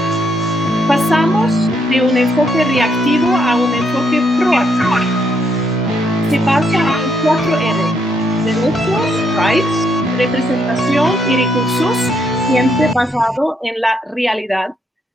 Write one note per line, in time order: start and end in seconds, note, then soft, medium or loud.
0.00 0.64 A2 medium
0.00 0.65 E3 medium
0.00 0.70 A3 loud
0.00 1.15 C#5 loud
0.66 1.69 A2 medium
0.66 1.70 E3 medium
0.66 1.72 A3 medium
1.69 2.74 B2 medium
1.69 2.75 F#3 medium
1.74 2.77 B3 loud
2.48 2.75 C#5 medium
2.75 3.77 B2 medium
2.75 3.78 F#3 medium
2.75 3.82 B3 medium
2.75 3.25 B4 loud
3.26 3.80 C#5 medium
3.78 4.80 B2 medium
3.78 4.81 F#3 medium
3.78 5.33 D#5 loud
3.82 4.84 B3 medium
4.81 5.85 B2 medium
4.81 5.86 F#3 medium
4.81 5.89 B3 medium
5.86 6.90 A2 medium
5.86 6.92 E3 medium
5.86 6.93 A3 medium
6.62 6.90 E5 medium
6.90 7.93 A2 medium
6.90 7.95 E3 medium
6.90 7.97 A3 medium
6.90 7.45 D#5 loud
7.39 7.90 C#5 medium
7.94 8.96 A2 medium
7.94 8.98 E3 medium
7.94 9.01 A3 medium
8.75 8.98 E5 loud
8.97 10.01 A2 medium
8.97 10.02 E3 medium
8.97 9.48 D#5 loud
9.01 10.06 A3 medium
9.49 9.99 C#5 medium
10.03 11.07 B2 medium
10.03 11.10 F#3 medium
10.03 11.11 B3 loud
10.79 11.07 C#5 loud
11.05 12.10 B2 medium
11.05 11.83 B4 loud
11.10 12.13 F#3 medium
11.10 12.14 B3 medium
11.84 12.09 B4 medium
12.09 12.93 B2 medium
12.09 12.93 F#3 medium
12.09 12.93 A4 medium
12.14 12.93 B3 medium